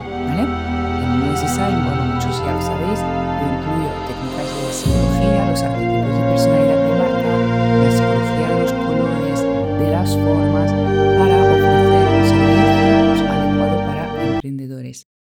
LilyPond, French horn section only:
\new Staff \with { instrumentName = "French horn section" } { \time 4/4 \tempo 4 = 100 <g g'>8 r4. <g g'>8 r4. | <a ees'>8 r4. <a ees'>8 r8 c'4 | des'4. f'8 des'4. c'8 | bes2 c'4 des'4 |
d'2 g'2 | e'2 d'4 r8 e'8 | }